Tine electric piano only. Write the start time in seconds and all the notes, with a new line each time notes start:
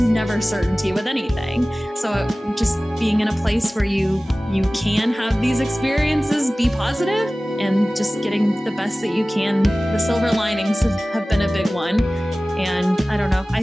Already playing: A3 D4 F#4 G4 B4
0.10 A3 D4 F#4 G4 A4
1.27 B3 D4 F#4 G#4 C#5
2.11 B3 D4 F#4 G4 E5
2.20 G#4
2.78 B3 D4 F#4 G#4 C#5
4.28 A3 C#4 E4 G4
4.32 B4
5.46 A3 C4 E4 G4 B4
5.53 C#4
6.97 D3 A3 C4 E4 F#4 C5
7.47 D3 A3 C4 E4 F#4 B4
8.13 D3 A3 C4 E4 F#4 B4
9.63 A3 D4 E4 G4 B4
11.29 A3 D4 E4 G4 A#4
11.40 B4
11.96 C#4 D4 F#4 G#4 B4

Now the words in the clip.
never certainty with anything. So just being in a place where you you can have these experiences be positive and just getting the best that you can. The silver linings have, have been a big one and I don't know, I